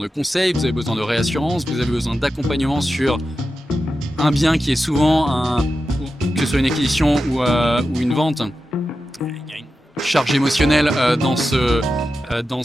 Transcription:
0.54 fingered electric bass D#2, clean electric guitar D#3, shekere
0.86 clean electric guitar C#3, shekere
1.03 shekere
1.17 fingered electric bass D#2, clean electric guitar F3, shekere
1.35 clean electric guitar C#3
1.49 shekere
1.66 clean electric guitar D#3, shekere
1.81 fingered electric bass C#2, shekere
1.98 fingered electric bass B1
2.13 shekere
2.29 shekere
2.43 fingered electric bass C#2, clean electric guitar D#3, shekere
2.75 fingered electric bass F2, clean electric guitar C#3, shekere
2.92 shekere
3.06 fingered electric bass D#2, clean electric guitar D#3, shekere
3.38 clean electric guitar C#3, shekere
3.56 shekere
3.70 fingered electric bass D#2, clean electric guitar F3, shekere
3.88 clean electric guitar C#3
4.01 shekere
4.18 clean electric guitar D#3, shekere
4.32 fingered electric bass C#2, shekere
4.49 fingered electric bass B1
4.65 shekere
4.81 shekere
4.95 fingered electric bass C#2, clean electric guitar D#3, shekere
5.26 fingered electric bass F2, clean electric guitar C#3, shekere
5.44 shekere
5.58 fingered electric bass D#2, clean electric guitar D#3, kick, closed hi-hat, high conga, claves, shekere
5.88 clean electric guitar C#3, kick, closed hi-hat, high conga, shekere
6.06 closed hi-hat, shekere
6.20 fingered electric bass F#2, clean electric guitar F3, closed hi-hat, high conga, claves, shekere
6.36 clean electric guitar C#3, snare, high conga
6.52 kick, closed hi-hat, claves, shekere
6.69 clean electric guitar D#3, snare, closed hi-hat, shekere
6.82 fingered electric bass C#2, snare, closed hi-hat, high conga, shekere
7.00 fingered electric bass B1, kick, claves
7.15 snare, closed hi-hat, shekere
7.31 closed hi-hat, shekere
7.45 fingered electric bass C#2, clean electric guitar D#3, closed hi-hat, high conga, shekere
7.63 claves
7.77 fingered electric bass F2, clean electric guitar C#3, closed hi-hat, high conga, shekere
7.94 closed hi-hat, shekere
8.10 clean electric guitar D#3
8.41 muted clean electric guitar stroke
8.73 clean electric guitar F3
8.89 muted clean electric guitar stroke
9.21 clean electric guitar D#3
9.97 muted clean electric guitar stroke, snare
10.14 snare
10.29 clean electric guitar C#3, snare
10.45 snare
10.59 fingered electric bass D#2, clean electric guitar D#3, tine electric piano F#3 C#4 F4, kick, crash, high conga, claves, shekere
10.76 closed hi-hat
10.90 clean electric guitar C#3, snare, closed hi-hat, high conga, shekere
11.07 fingered electric bass D#3, shekere
11.20 clean electric guitar F3, tine electric piano F#3 C#4 F4, closed hi-hat, high conga, claves, shekere
11.37 clean electric guitar C#3, snare, closed hi-hat, high conga
11.51 fingered electric bass C#2, closed hi-hat, low conga, claves, shekere
11.68 clean electric guitar D#3, kick, closed hi-hat, shekere
11.82 fingered electric bass C#2, tine electric piano F#3 B3 D#4, closed hi-hat, shekere
11.99 closed hi-hat, claves
12.13 closed hi-hat, shekere

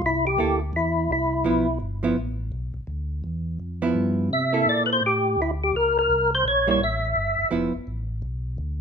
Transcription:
0.02 tonewheel organ C2
0.06 tonewheel organ E4
0.27 tonewheel organ G4
0.37 tonewheel organ D2, hollow-body jazz guitar A#3 E4 A4
0.73 tonewheel organ E2 E4
1.09 tonewheel organ C2 E4
1.44 tonewheel organ B1, hollow-body jazz guitar F3 B3 E4
1.80 tonewheel organ G1
2.03 hollow-body jazz guitar F3 B3 E4
2.16 tonewheel organ A1
2.52 tonewheel organ B1
2.74 tonewheel organ B1
2.87 tonewheel organ D2
3.24 tonewheel organ E2
3.60 tonewheel organ F2
3.82 hollow-body jazz guitar F3 B3 E4
3.95 tonewheel organ G2
4.30 tonewheel organ C3 E5
4.53 hollow-body jazz guitar A#3 E4 A4
4.66 tonewheel organ A#2 D5
4.86 tonewheel organ B4
4.93 tonewheel organ C5
5.01 tonewheel organ A2
5.06 tonewheel organ G4
5.37 tonewheel organ D2
5.42 tonewheel organ E4
5.64 tonewheel organ G4
5.73 tonewheel organ C#2 A#4
5.99 tonewheel organ A#4
6.09 tonewheel organ C2
6.35 tonewheel organ C5
6.44 tonewheel organ A#1 C#5
6.67 hollow-body jazz guitar G3 A#3 E4, tonewheel organ C#5
6.80 tonewheel organ A1 E5
7.16 tonewheel organ G1
7.39 tonewheel organ G1
7.51 tonewheel organ F1, hollow-body jazz guitar F3 B3 E4
7.74 tonewheel organ F1
7.87 tonewheel organ A1
8.22 tonewheel organ B1
8.58 tonewheel organ D2

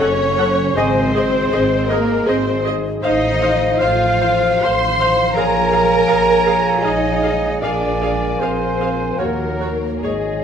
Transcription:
Already playing: harp F#2 C#3 C#4 F#4 A4, cello section C#4, french horn section A4 C#5, oboe C#5
0.00 double bass section F#1, viola section A4, violin section C#5
0.24 harp C#3
0.38 viola section A4 F#5
0.75 double bass section G#1, harp G#2, cello section C4, viola section G#4 D#5, french horn section G#4 D#5, oboe C5, violin section C5, clarinet D#5, flute G#5
1.02 harp D#3
1.15 viola section G#4 D#5
1.28 harp G#3
1.52 double bass section G#1, viola section G#4 D#5
1.78 harp G#4
1.90 cello section A#3, viola section G#4 D#5, oboe A#4, violin section A#4
2.02 harp D#4
2.27 double bass section G#1, harp G#3, cello section C4, viola section G#4 D#5, violin section C5, oboe C5
2.52 harp D#3
2.66 viola section G#4 D#5
2.78 harp G#3
3.03 double bass section A1, harp A2, cello section D#4, clarinet C5, viola section C5 F5, french horn section C5 F5, oboe D#5, violin section D#5, flute F5
3.28 harp D#3
3.42 viola section C5 F5
3.54 harp F3
3.79 double bass section A1, harp F4, cello section F4, clarinet C5, viola section C5 F5, oboe F5, violin section F5, flute F5
4.06 harp C5
4.21 viola section C5 F5
4.35 harp F4
4.62 double bass section A1, harp F3, cello section C5, clarinet C5, viola section C5 F5, flute F5, violin section C6, oboe C6
4.88 harp D#3
5.00 viola section C5 F5
5.11 harp F3
5.34 double bass section A#1, harp A#2, french horn section G#4, viola section G#4 F5, cello section A#4, clarinet C#5, flute G#5, violin section A#5, oboe A#5
5.59 harp F3
5.72 viola section G#4 F5
5.83 harp G#3
6.08 double bass section A#1, harp F4, viola section G#4 F5
6.46 viola section G#4 F5
6.58 harp F4
6.83 double bass section A#1, harp G#3, cello section D#4, viola section G#4 F5, violin section D#5, oboe D#5
7.10 harp F3
7.23 viola section G#4 F5
7.35 harp G#3
7.61 double bass section A#1, harp A#2, cello section D4, viola section G#4 F5, clarinet A#4, violin section D5, oboe D5, french horn section F5, flute G#5
7.88 harp F3
8.02 viola section G#4 F5
8.14 harp G#3
8.40 double bass section A#1, cello section C4, harp F4, viola section G#4 F5, oboe C5, violin section C5
8.80 viola section G#4 F5
8.92 harp F4
9.17 double bass section D#2, harp D#3, cello section A#3, french horn section F#4 C#5, viola section F#4 C#5, violin section A#4, oboe A#4, clarinet C#5, flute F#5
9.45 harp D#4
9.60 viola section F#4 C#5
9.72 harp D#4 C#5
10.02 double bass section G#1, harp G#2, cello section G#3, violin section G#4, french horn section G#4, viola section G#4 C#5, oboe G#4, clarinet C#5, flute D#5
10.33 harp D#3

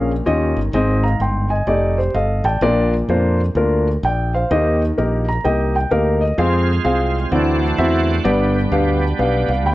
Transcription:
Already playing: fingered electric bass A#1, grand piano A#2 C#4 G#4 A#4 F5
0.26 fingered electric bass D#2, grand piano D#3 C#4 F4 G4 D#5
0.56 fingered electric bass G1
0.73 fingered electric bass G#1, grand piano G#2 C4 D#4 G#4 D#5
1.03 grand piano F5 A#5
1.20 fingered electric bass G1, grand piano G5 C6
1.50 grand piano D#5 G#5
1.67 fingered electric bass F1, grand piano A3 D#4 G4 D5
1.98 grand piano G4 C5
2.14 fingered electric bass G1, grand piano A4 D#5 F5
2.44 fingered electric bass A1, grand piano D5 G5 A5
2.61 fingered electric bass A#1, grand piano A#2 A#3 D4 F4 D5
3.08 fingered electric bass F2, grand piano A#3 D4 F4 C5
3.55 fingered electric bass D2, grand piano A#3 D4 F4 A#4
4.03 fingered electric bass A#1, grand piano D5 G5
4.34 grand piano C5 F5
4.51 fingered electric bass D#2, grand piano D#3 A#3 D#4 G4 D#5
4.98 fingered electric bass A#1, grand piano A#3 D#4 G4 A#4
5.28 grand piano A#5
5.44 fingered electric bass C2, grand piano A#3 D#4 G4 D#5 G5
5.76 grand piano G5
5.91 fingered electric bass D2, grand piano A#3 D#4 G4 A#4 F5
6.21 grand piano D#5
6.38 fingered electric bass F2, tonewheel organ G#3 C4 F4, grand piano C4 F4 G#4 F5
6.84 fingered electric bass C2, grand piano C4 F4 G#4 F5
7.32 fingered electric bass D2, grand piano D3 C4 E4 F#4 D5, tonewheel organ E3 A3 D4 F#4
7.78 fingered electric bass E2, grand piano C4 E4 F#4 E5
8.24 fingered electric bass G1, grand piano G2 B3 D4 G4 D5, tonewheel organ G3 B3
8.72 fingered electric bass D2, grand piano B3 D4 G4 F5
9.19 fingered electric bass B1, grand piano B3 D4 G4 F5
9.48 fingered electric bass C2, grand piano F5
9.65 fingered electric bass D2, grand piano F5 G5 B5

